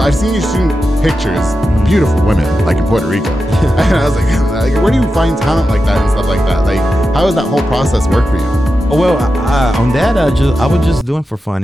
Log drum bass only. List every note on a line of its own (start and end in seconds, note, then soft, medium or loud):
0.00 0.30 B1 loud
0.28 0.80 A1 medium
0.82 1.08 F#1 medium
1.63 2.03 D2 loud
2.05 2.31 D2 loud
2.32 2.58 C#2 medium
2.59 2.71 D2 medium
3.52 3.78 E2 loud
3.79 4.19 A1 loud
4.21 4.59 A1 loud
4.60 4.86 A1 medium
4.87 5.02 A2 loud
5.15 5.29 A1 medium
5.57 5.68 B1 medium
5.69 5.83 A1 loud
5.84 5.95 A1 medium
5.96 6.36 F#1 loud
6.38 6.63 F#1 loud
6.65 6.90 A1 medium
6.92 7.03 B1 medium
7.85 8.11 C#2 loud
8.12 8.52 B1 loud
8.54 8.95 B1 loud
8.93 9.45 A1 medium
9.47 9.73 F#1 medium
10.28 10.68 D2 loud
10.70 10.96 D2 loud
10.97 11.01 C#2 medium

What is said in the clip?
I've seen you shoot pictures Mm-hmm. of beautiful women like in Puerto Rico. yeah. And I was like, like, where do you find talent like that and stuff like that? Like how does that whole process work for you? Oh, well, I, on that, I just I was just doing for fun.